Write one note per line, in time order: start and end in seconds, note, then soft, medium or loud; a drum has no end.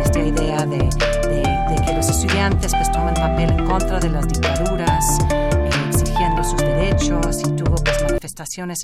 0.00 0.57 D3 medium
0.00 1.41 D3 medium
0.00 1.41 A3 medium
0.00 0.36 F4 medium
0.00 1.41 F4 medium
0.00 1.00 D5 loud
0.00 1.44 A5 loud
0.06 0.47 D1 loud
0.06 kick loud
0.15 1.23 D4 medium
0.37 1.22 F4 medium
0.37 closed hi-hat medium
0.58 0.79 D3 loud
0.58 closed hi-hat medium
0.80 1.42 D1 loud
0.80 1.45 D3 medium
0.80 kick loud
0.91 closed hi-hat medium
1.01 1.44 D5 loud
1.01 cross-stick loud
1.01 clap loud
1.13 closed hi-hat medium
1.23 1.45 F4 medium
1.23 closed hi-hat medium
1.44 1.76 E1 loud
1.44 4.84 E3 medium
1.44 1.66 E3 loud
1.44 4.84 B3 medium
1.44 4.84 G4 medium
1.44 2.72 G5 loud
1.44 kick loud
1.44 closed hi-hat medium
1.67 2.30 E3 medium
1.77 2.00 E1 loud
1.77 kick medium
1.77 closed hi-hat medium
1.87 2.94 E4 medium
1.87 3.14 E5 medium
1.87 closed hi-hat medium
1.99 2.08 G2 loud
2.09 2.50 E2 loud
2.09 2.93 E5 medium
2.09 kick loud
2.09 closed hi-hat medium
2.30 2.50 E3 loud
2.30 clap loud
2.30 closed hi-hat medium
2.51 2.96 E1 loud
2.51 3.15 E3 medium
2.51 kick medium
2.63 closed hi-hat medium
2.73 4.87 G5 loud
2.94 3.35 B1 loud
2.94 3.79 E5 medium
3.16 3.36 E3 medium
3.16 4.43 E5 loud
3.16 closed hi-hat medium
3.37 3.48 E1 loud
3.37 4.01 E3 medium
3.49 4.36 E1 loud
3.49 kick loud
3.58 4.66 E4 loud
3.70 cross-stick medium
3.80 4.64 E5 medium
3.80 closed hi-hat medium
4.02 4.22 E3 medium
4.02 closed hi-hat medium
4.23 4.87 E3 medium
4.34 4.57 E2 loud
4.34 closed hi-hat medium
4.44 4.87 E5 medium
4.44 cross-stick loud
4.44 clap loud
4.56 4.76 E1 loud
4.56 closed hi-hat medium
4.66 4.87 E5 medium
4.66 closed hi-hat medium
4.87 5.19 D1 loud
4.87 8.18 D3 medium
4.87 5.07 D3 medium
4.87 8.18 A3 medium
4.87 8.18 F4 medium
4.87 6.15 A5 loud
4.87 kick loud
4.87 closed hi-hat medium
5.09 5.72 D3 medium
5.20 5.50 D1 loud
5.20 kick loud
5.20 closed hi-hat medium
5.30 6.37 D4 medium
5.30 6.58 D5 medium
5.30 closed hi-hat medium
5.52 5.72 D2 loud
5.52 6.36 F4 medium
5.52 kick loud
5.52 closed hi-hat medium
5.73 5.93 D3 medium
5.73 clap loud
5.73 closed hi-hat medium
5.94 6.39 D1 loud
5.94 6.57 D3 medium
5.94 kick loud
6.06 closed hi-hat medium
6.16 8.18 A5 loud
6.37 6.60 C1 loud
6.37 7.22 F4 medium
6.58 6.79 D1 loud
6.58 6.79 D3 loud
6.58 7.86 D5 loud
6.58 closed hi-hat medium
6.80 6.91 D1 loud
6.80 7.43 D3 medium
6.91 7.33 D1 loud
6.91 kick loud
7.01 8.08 D4 medium
7.23 8.08 F4 medium
7.23 closed hi-hat medium
7.44 7.65 D3 loud
7.44 closed hi-hat medium
7.66 8.18 D1 loud
7.66 8.18 D3 medium
7.66 kick medium
7.77 closed hi-hat medium
7.87 8.18 D5 loud
7.87 cross-stick loud
7.87 clap loud
7.99 closed hi-hat medium
8.09 8.18 F4 medium
8.09 closed hi-hat medium